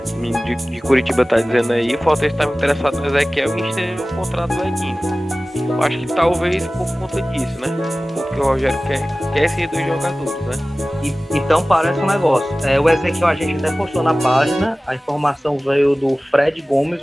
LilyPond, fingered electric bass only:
\new Staff \with { instrumentName = "Fingered electric bass" } { \clef bass \time 4/4 \key a \major \tempo 4 = 114 a,,8. e,8. e,4 a,4~ a,16 e,16 | a,,8. e,8. e,4 a,4~ a,16 e,16 | b,,8. fis,8. fis,4 b,4~ b,16 dis,16 | e,8. b,,8. b,,4 e4~ e16 b,,16 |
cis,8. gis,,8. gis,,4 cis4~ cis16 gis,,16 | cis,8. gis,,8. gis,,4 cis4~ cis16 gis,,16 | b,,8. fis,8. fis,4 b,4~ b,16 fis,16 | }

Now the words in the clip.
menino de, de Curitiba tá dizendo aí, o Fortaleza estava interessado no Ezequiel e estendeu o contrato do Edinho. Eu acho que talvez por conta disso, né? Por conta que o Rogério quer, quer esses dois jogadores, né? E, então parece um negócio. É, o Ezequiel a gente até postou na página, a informação veio do Fred Gomes,